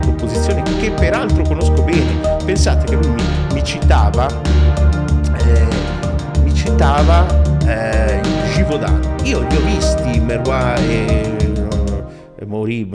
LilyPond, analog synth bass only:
\new Staff \with { instrumentName = "Analog synth bass" } { \clef bass \time 4/4 \key bes \mixolydian \tempo 4 = 95 ees,8 ees,8 ees,,8 ees,16 r16 ees,8 ees,8 ees,8 ees,,16 ees,16 | d,8 d,8 d,,8 d,16 r16 d,8 d,8 d,8 d,16 d,16 | d,8 d,8 d,,8 d,16 r16 d,8 d,8 d,8 d,16 d,16 | c,8 c,8 g,,8 c,16 r16 c,8 c,8 c,8 c,16 c,16 |
c,8 c,8 g,,8 c,16 r16 c,8 c,8 r4 | }